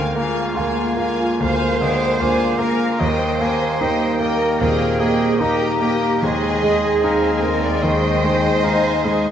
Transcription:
0.00 0.45 D2 medium
0.00 1.38 D2 medium
0.00 2.84 G#3 medium
0.00 0.15 A#3 medium
0.00 2.84 A#3 medium
0.00 2.96 A#3 medium
0.00 0.16 F5 medium
0.00 0.59 F5 medium
0.00 0.17 G5 medium
0.00 0.16 G#5 soft
0.15 0.81 A#3 soft
0.15 0.56 A#3 soft
0.15 1.43 F4 medium
0.15 1.38 F4 medium
0.15 1.13 F5 medium
0.15 0.56 F5 soft
0.15 0.57 G#5 soft
0.55 1.30 D2 medium
0.55 0.98 A#3 soft
0.55 1.24 F4 soft
0.55 0.98 F5 soft
0.55 1.42 G#5 medium
0.55 0.99 G#5 soft
0.97 1.65 A#3 soft
0.97 1.40 A#3 soft
0.97 1.41 F5 soft
0.97 1.42 G#5 soft
1.40 2.96 D2 soft
1.40 2.09 D2 medium
1.40 1.80 A#3 soft
1.40 2.61 C5 medium
1.40 1.84 F5 medium
1.40 1.81 F5 soft
1.40 1.83 F5 medium
1.40 1.81 G#5 medium
1.81 2.44 D3 soft
1.81 2.18 A#3 soft
1.81 2.20 D#5 medium
1.81 2.20 F5 soft
1.81 2.20 G5 medium
1.81 2.20 G#5 soft
2.19 2.89 D2 medium
2.19 2.58 A#3 soft
2.19 2.84 F4 soft
2.19 2.60 D5 medium
2.19 2.58 F5 soft
2.19 2.59 G#5 medium
2.19 2.60 G#5 soft
2.59 3.00 A#3 soft
2.59 2.98 A#3 soft
2.59 2.99 A#4 medium
2.59 3.01 A#4 medium
2.59 3.01 F5 medium
2.59 2.99 F5 soft
2.59 3.00 G#5 soft
2.59 3.00 A#5 medium
2.99 4.57 D#2 medium
2.99 3.69 D#2 medium
2.99 6.19 G3 medium
2.99 3.39 A#3 medium
2.99 4.62 A#3 medium
2.99 6.19 A#3 medium
2.99 4.22 C5 medium
2.99 4.21 C5 medium
2.99 3.40 D#5 soft
2.99 3.42 D#5 medium
2.99 3.40 G5 medium
2.99 3.42 G5 medium
3.41 3.79 A#3 soft
3.41 4.05 A#3 soft
3.41 3.80 D#5 soft
3.41 3.80 F5 medium
3.41 3.79 G5 soft
3.41 3.83 G#5 medium
3.80 4.49 D#2 medium
3.80 4.20 A#3 soft
3.80 4.45 D#4 soft
3.80 4.18 D#5 soft
3.80 4.19 G5 soft
3.80 4.59 G5 medium
3.80 4.62 G5 soft
4.20 4.84 A#3 soft
4.20 4.60 A#3 soft
4.20 4.63 A#4 medium
4.20 4.61 A#4 medium
4.20 4.59 D#5 soft
4.20 4.59 G5 medium
4.60 5.28 D#2 medium
4.60 5.25 A#2 soft
4.60 4.98 A#3 soft
4.60 5.41 C4 medium
4.60 5.43 G#4 medium
4.60 5.41 G#4 medium
4.60 4.99 D#5 soft
4.60 5.01 F5 medium
4.60 4.99 G5 soft
4.60 5.43 G5 soft
5.00 5.39 A#3 soft
5.00 5.65 A#3 soft
5.00 5.43 D#5 medium
5.00 5.40 D#5 soft
5.00 5.39 G5 soft
5.39 6.11 D#2 medium
5.39 6.22 A#3 medium
5.39 5.81 A#3 medium
5.39 6.06 D#4 medium
5.39 6.22 G4 medium
5.39 6.21 G4 medium
5.39 5.96 A#4 medium
5.39 5.81 D#5 soft
5.39 5.79 G5 medium
5.39 6.23 A#5 medium
5.80 6.23 A#3 soft
5.80 6.22 A#3 medium
5.80 6.22 D#5 soft
5.80 6.21 G5 soft
6.22 9.31 D#2 medium
6.22 7.79 D#2 medium
6.22 7.38 D#3 soft
6.22 6.99 G#3 medium
6.22 7.79 G#3 medium
6.22 7.79 D#4 medium
6.22 7.43 G#4 medium
6.22 6.65 C5 medium
6.22 6.99 D#5 medium
6.22 7.79 D#5 medium
6.22 6.99 G#5 medium
6.63 7.27 G#3 soft
6.63 7.03 D#5 medium
7.03 7.83 C4 soft
7.03 7.67 D#4 medium
7.03 7.81 C5 soft
7.03 7.85 F5 medium
7.03 7.81 G#5 medium
7.41 8.07 G#3 soft
7.41 7.64 A#4 medium
7.41 7.63 A#4 medium
7.62 7.84 D5 medium
7.62 7.83 D5 medium
7.82 8.48 D#3 soft
7.82 9.30 G#3 medium
7.82 9.31 G#3 medium
7.82 8.23 A#3 medium
7.82 9.31 D#4 medium
7.82 9.31 C5 medium
7.82 9.19 C5 medium
7.82 9.31 D#5 medium
7.82 8.26 D#5 medium
7.82 9.24 D#5 medium
7.82 8.65 G5 medium
8.23 8.62 G#3 medium
8.23 8.89 G#3 soft
8.23 8.65 G5 medium
8.63 9.31 G#3 medium
8.63 9.30 D#4 medium
8.63 9.07 F5 medium
8.63 9.05 G#5 medium
9.05 9.31 G#3 soft
9.05 9.31 D#5 medium
9.05 9.31 G#5 soft

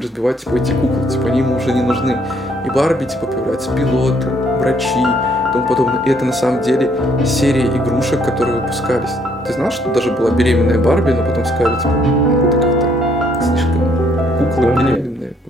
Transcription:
0.46 3.63 C2 soft
0.68 1.01 G2 soft
0.89 1.22 C4 soft
1.09 1.42 G4 soft
1.29 1.62 E5 soft
1.50 1.82 C5 soft
1.69 2.02 G5 soft
1.90 2.22 E6 soft
2.10 2.42 G5 soft
2.30 2.62 E6 soft
2.50 2.81 G5 soft
2.69 3.01 E6 soft
2.88 3.20 C5 soft
3.09 3.40 E5 soft
3.27 3.59 G4 soft
3.47 3.67 C4 soft
3.67 6.94 C2 soft
3.87 4.18 C3 soft
4.07 4.38 C4 soft
4.27 4.57 A4 soft
4.46 4.77 F5 soft
4.65 4.96 C5 soft
4.85 5.17 A5 soft
5.04 5.37 F6 medium
5.24 5.58 A5 soft
5.45 5.79 F6 soft
5.66 6.00 A5 soft
5.88 6.22 F6 soft
6.09 6.45 C5 soft
6.31 6.68 F5 soft
6.55 6.90 A4 soft
6.77 6.98 C4 soft
6.99 10.21 C2 soft
7.18 7.51 G2 soft
7.39 7.72 C4 soft
7.60 7.92 G4 soft
7.80 8.13 E5 soft
8.01 8.34 C5 soft
8.21 8.54 G5 soft
8.42 8.75 E6 medium
8.64 8.96 G5 soft
8.84 9.16 E6 soft
9.04 9.37 G5 soft
9.25 9.57 E6 soft
9.45 9.77 C5 soft
9.66 9.97 E5 soft
9.85 10.17 G4 soft
10.05 10.25 C4 soft
10.26 11.82 E2 soft
10.46 10.77 E3 soft
10.65 10.97 C4 soft
10.85 11.17 G4 soft
11.06 11.37 E5 soft
11.25 11.57 C5 soft
11.46 11.77 G5 soft
11.65 11.85 E6 medium
11.85 13.36 D2 soft
12.05 12.36 D3 soft
12.25 12.55 B3 soft
12.43 12.74 F4 soft
12.63 12.94 F5 soft
12.82 13.13 B4 soft
13.01 13.32 F5 soft
13.21 13.40 F6 medium
13.40 14.93 E2 soft
13.60 13.90 E3 soft
13.79 14.10 C4 soft
13.98 14.30 G4 soft
14.18 14.49 E5 soft
14.39 14.70 C5 soft
14.58 14.89 G5 soft
14.77 14.95 E6 medium

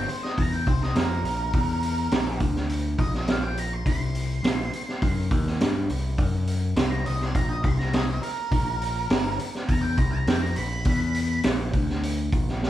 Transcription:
0.08 0.23 C5 loud
0.08 muted picked electric bass stroke soft
0.08 open hi-hat medium
0.23 0.37 D#5 medium
0.23 snare soft
0.38 0.65 E2 medium
0.38 0.52 A#5 loud
0.38 kick loud
0.38 open hi-hat medium
0.53 0.67 G5 medium
0.67 0.94 C2 medium
0.67 0.81 C5 medium
0.67 kick loud
0.67 open hi-hat medium
0.83 0.96 D#5 medium
0.83 snare soft
0.95 1.23 F2 medium
0.95 2.37 A#4 loud
0.95 snare medium
0.95 open hi-hat medium
1.24 1.51 A#1 medium
1.24 open hi-hat medium
1.53 2.08 E2 medium
1.53 kick loud
1.53 open hi-hat medium
1.83 open hi-hat medium
2.12 2.39 A#1 medium
2.12 snare loud
2.12 open hi-hat medium
2.40 2.95 D2 medium
2.40 kick loud
2.40 open hi-hat medium
2.56 snare soft
2.69 open hi-hat medium
2.99 3.82 A#1 medium
2.99 3.27 D#5 loud
2.99 kick loud
2.99 open hi-hat medium
3.14 snare soft
3.28 3.43 F5 loud
3.28 snare loud
3.28 open hi-hat medium
3.43 3.57 G5 medium
3.57 3.73 A#5 medium
3.57 open hi-hat medium
3.73 3.86 C6 medium
3.85 4.40 C2 medium
3.85 5.57 C6 medium
3.85 kick loud
3.85 open hi-hat medium
4.15 open hi-hat medium
4.43 4.71 A#1 medium
4.43 snare loud
4.43 open hi-hat medium
4.72 muted picked electric bass stroke soft
4.72 open hi-hat medium
4.88 snare soft
5.02 5.30 F#2 medium
5.02 kick loud
5.02 open hi-hat medium
5.31 5.59 D#2 medium
5.31 kick loud
5.31 open hi-hat medium
5.47 snare soft
5.61 5.88 G2 medium
5.61 snare loud
5.61 open hi-hat medium
5.90 6.17 C2 medium
5.90 open hi-hat medium
6.18 6.73 F#2 medium
6.18 kick loud
6.18 open hi-hat medium
6.47 open hi-hat medium
6.76 7.04 C2 loud
6.76 6.90 C6 medium
6.76 snare loud
6.76 open hi-hat medium
6.90 7.05 A#5 medium
7.06 7.34 C2 medium
7.06 7.20 D#5 loud
7.06 open hi-hat medium
7.21 7.36 C6 loud
7.21 snare soft
7.35 7.62 A#1 medium
7.35 7.50 A#5 medium
7.35 kick loud
7.35 open hi-hat medium
7.49 7.64 D#5 loud
7.64 8.19 C2 medium
7.64 7.78 C6 loud
7.64 kick loud
7.64 open hi-hat medium
7.79 7.93 A#5 medium
7.79 snare soft
7.93 8.22 D#5 loud
7.93 snare medium
7.93 open hi-hat medium
8.22 9.36 A#4 loud
8.22 muted picked electric bass stroke soft
8.22 open hi-hat medium
8.51 9.06 A#1 medium
8.51 kick loud
8.51 open hi-hat medium
8.81 open hi-hat medium
9.10 9.37 G1 medium
9.10 snare loud
9.10 open hi-hat medium
9.39 muted picked electric bass stroke soft
9.39 open hi-hat medium
9.55 snare soft
9.68 9.96 E2 loud
9.68 9.81 A#5 loud
9.68 kick loud
9.68 open hi-hat medium
9.82 9.97 G5 loud
9.97 10.25 C2 medium
9.97 10.11 A#5 loud
9.97 kick loud
9.97 open hi-hat medium
10.12 10.27 A#5 loud
10.27 10.54 F2 medium
10.27 10.41 G5 loud
10.27 snare loud
10.27 open hi-hat medium
10.42 10.56 A#5 loud
10.56 10.84 A#1 medium
10.56 11.42 B5 loud
10.56 open hi-hat medium
10.85 11.40 E2 medium
10.85 kick loud
10.85 open hi-hat medium
11.15 open hi-hat medium
11.43 11.72 A#1 loud
11.43 snare loud
11.43 open hi-hat medium
11.73 12.28 D2 medium
11.73 kick loud
11.73 open hi-hat medium
11.89 snare soft
12.03 open hi-hat medium
12.32 12.70 A#1 medium
12.32 kick loud
12.32 open hi-hat medium
12.48 snare soft
12.63 snare medium

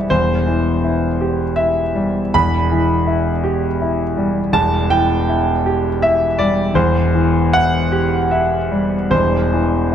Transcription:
0.00 0.13 E3 medium
0.00 0.33 G3 medium
0.00 0.13 E4 medium
0.00 0.14 G4 medium
0.00 0.10 E5 medium
0.00 0.14 F#5 medium
0.10 2.30 E1 medium
0.10 2.30 E2 medium
0.10 1.57 C5 loud
0.47 1.06 E3 medium
0.84 1.43 E4 soft
1.21 1.80 G4 medium
1.56 2.19 E4 medium
1.56 2.34 E5 medium
1.95 2.34 G3 medium
2.34 4.50 E1 medium
2.34 4.50 E2 medium
2.34 4.54 B5 loud
2.71 3.30 E3 medium
3.07 3.66 E4 medium
3.44 4.02 G4 medium
3.81 4.39 E4 medium
4.17 4.76 G3 medium
4.53 6.71 E1 medium
4.53 6.72 E2 medium
4.53 4.91 A5 loud
4.90 5.51 E3 medium
4.90 6.02 G5 loud
5.29 5.88 E4 medium
5.66 6.25 G4 medium
6.02 6.61 E4 medium
6.02 6.39 E5 loud
6.39 6.76 G3 medium
6.39 6.76 D5 loud
6.74 9.07 E1 medium
6.74 9.07 E2 medium
6.74 7.53 C5 medium
7.14 7.77 E3 medium
7.53 8.16 E4 medium
7.53 8.32 F#5 loud
7.92 8.55 G4 medium
8.31 8.95 E4 medium
8.31 9.11 E5 medium
8.72 9.36 G3 medium
9.10 9.95 E1 medium
9.10 9.95 E2 medium
9.10 9.95 C5 medium
9.52 9.95 E3 medium

